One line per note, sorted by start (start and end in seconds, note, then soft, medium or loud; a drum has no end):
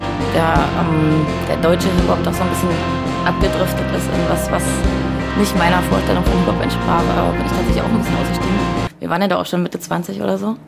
0.00 0.19 G1 medium
0.00 0.53 G2 medium
0.00 0.53 D3 medium
0.00 0.54 G3 medium
0.00 0.54 A#3 medium
0.00 0.55 A#3 medium
0.00 0.54 D4 medium
0.00 0.55 D4 medium
0.00 0.53 G4 medium
0.00 0.54 G4 medium
0.00 0.55 G4 medium
0.00 0.53 A#4 medium
0.00 0.20 D5 medium
0.00 0.53 D5 medium
0.00 0.53 A#5 medium
0.00 snare soft
0.19 0.56 G1 medium
0.19 0.55 G3 medium
0.19 0.55 A#4 medium
0.19 snare medium
0.55 1.25 F1 medium
0.55 2.32 F2 medium
0.55 2.34 F2 medium
0.55 2.32 C3 medium
0.55 2.32 F3 medium
0.55 2.33 A3 medium
0.55 2.34 C4 medium
0.55 2.32 F4 medium
0.55 1.26 A4 medium
0.55 3.39 A4 medium
0.55 3.39 C5 medium
0.55 3.39 F5 medium
0.55 8.87 C6 medium
0.55 kick medium
0.55 snare medium
0.91 1.62 F4 medium
1.09 snare soft
1.27 1.61 F1 medium
1.27 2.70 C4 medium
1.27 1.99 A4 medium
1.27 snare medium
1.62 1.97 F1 medium
1.62 2.33 F4 medium
1.80 snare medium
1.98 2.33 F1 medium
1.98 3.42 A3 medium
1.98 2.69 C5 medium
1.98 kick medium
1.98 snare medium
2.34 2.68 F1 medium
2.34 2.68 F2 medium
2.34 2.69 C3 medium
2.34 2.68 F3 medium
2.34 2.68 A3 medium
2.34 2.71 C4 medium
2.34 2.68 F4 medium
2.34 3.41 F4 medium
2.34 snare soft
2.52 snare soft
2.69 3.04 F1 medium
2.69 3.39 F2 medium
2.69 3.39 C3 medium
2.69 3.40 F3 medium
2.69 3.40 A3 medium
2.69 4.12 C4 medium
2.69 3.43 C4 medium
2.69 3.40 F4 medium
2.69 3.04 C5 medium
2.69 snare medium
2.88 snare soft
3.05 3.40 F1 medium
3.05 3.41 F3 medium
3.05 3.41 C5 medium
3.05 snare medium
3.41 4.10 C2 medium
3.41 5.18 C3 medium
3.41 5.20 C3 medium
3.41 5.18 G3 medium
3.41 5.18 C4 medium
3.41 6.24 D#4 medium
3.41 5.19 D#4 medium
3.41 6.24 C5 medium
3.41 4.11 D#5 medium
3.41 6.24 G5 medium
3.41 kick medium
3.41 snare medium
3.77 4.47 G4 medium
3.95 snare soft
4.13 4.47 C2 medium
4.13 5.54 C4 medium
4.13 4.48 D#5 medium
4.13 snare medium
4.48 4.83 C2 medium
4.48 5.18 G4 medium
4.48 5.20 D5 medium
4.66 snare medium
4.84 5.18 C2 medium
4.84 6.27 G3 medium
4.84 kick medium
4.84 snare medium
5.20 5.54 C2 medium
5.20 5.55 C3 medium
5.20 5.54 G3 medium
5.20 5.54 C4 medium
5.20 5.53 D#4 medium
5.20 6.27 G4 medium
5.20 5.56 C5 medium
5.20 snare soft
5.38 snare soft
5.55 5.90 C2 medium
5.55 6.25 C3 medium
5.55 6.25 G3 medium
5.55 6.27 C4 medium
5.55 6.26 C4 medium
5.55 6.26 D#4 medium
5.55 5.91 D#5 medium
5.55 snare medium
5.73 snare soft
5.91 6.25 C2 medium
5.91 6.27 D#3 medium
5.91 6.27 C5 medium
5.91 snare medium
6.26 6.95 A#1 medium
6.26 8.03 A#2 medium
6.26 8.05 A#2 medium
6.26 8.03 F3 medium
6.26 8.03 A#3 medium
6.26 8.03 C4 medium
6.26 8.87 F4 medium
6.26 6.96 A#4 medium
6.26 8.87 C5 medium
6.26 8.87 A#5 medium
6.26 kick medium
6.26 snare medium
6.63 7.33 F4 medium
6.80 snare soft
6.98 7.32 A#1 medium
6.98 8.40 C4 medium
6.98 7.69 A#4 medium
6.98 snare medium
7.34 7.68 A#1 medium
7.34 8.04 F4 medium
7.51 snare medium
7.69 8.03 A#1 medium
7.69 8.87 A#3 medium
7.69 8.39 C5 medium
7.69 kick medium
7.69 snare soft
8.04 8.39 A#1 medium
8.04 8.39 A#2 medium
8.04 8.39 F3 medium
8.04 8.38 A#3 medium
8.04 8.38 C4 medium
8.04 8.87 F4 medium
8.04 snare medium
8.40 8.75 A#1 medium
8.40 8.87 A#2 medium
8.40 8.87 F3 medium
8.40 8.87 A#3 medium
8.40 8.87 C4 medium
8.40 8.74 C5 medium
8.40 snare medium
8.58 snare medium
8.75 8.87 A1 medium
8.75 8.87 F3 medium
8.75 8.87 C5 medium
8.75 snare medium